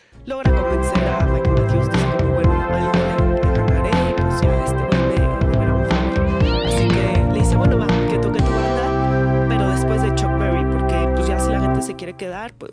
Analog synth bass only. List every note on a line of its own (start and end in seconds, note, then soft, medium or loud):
0.46 0.63 C2 loud
0.70 0.88 C2 loud
0.95 1.12 C2 loud
1.20 1.37 C2 medium
1.45 1.62 C2 loud
1.70 1.87 C2 loud
1.94 2.12 C2 loud
2.19 2.36 C2 loud
2.44 2.61 F1 loud
2.69 2.86 F1 loud
2.94 3.11 F1 loud
3.18 3.36 F1 loud
3.43 3.60 F1 loud
3.68 3.85 F1 medium
3.93 4.10 F1 loud
4.17 4.35 F1 loud
4.42 4.60 C2 loud
4.67 4.84 C2 medium
4.92 5.09 C2 loud
5.17 5.34 C2 loud
5.41 5.59 C2 loud
5.66 5.84 C2 medium
5.91 6.08 C2 loud
6.16 6.33 C2 medium
6.41 6.58 A#1 loud
6.65 6.83 A#1 medium
6.90 7.08 A#1 loud
7.15 7.32 A#1 medium
7.40 7.57 A#1 loud
7.65 7.82 A#1 loud
7.89 8.07 A#1 loud
8.14 8.31 A#1 loud
8.39 11.78 C2 loud